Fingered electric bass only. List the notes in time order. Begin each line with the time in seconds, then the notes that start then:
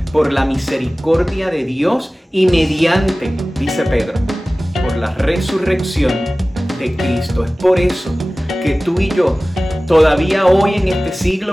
0.07 D#2
0.55 C#2
0.85 D#2
1.14 D#2
2.49 D#2
2.96 C#2
3.26 D#2
3.56 D#2
3.70 muted fingered electric bass stroke
3.86 C#2
4.16 F#2
4.46 D#2
4.59 F2
4.77 E2
4.89 D#2
5.36 C#2
5.66 D#2
5.96 D#2
6.10 muted fingered electric bass stroke
6.27 C#2
6.57 F#2
6.87 D#2
7.00 F2
7.17 E2
7.30 D#2
7.77 C#2
8.08 D#2
8.38 D#2
8.51 muted fingered electric bass stroke
8.67 C#2
8.97 F#2
9.27 D#2
9.41 F2
9.57 E2
9.71 D#2
10.18 C#2
10.48 D#2
10.78 D#2
10.92 C#2
11.21 F#2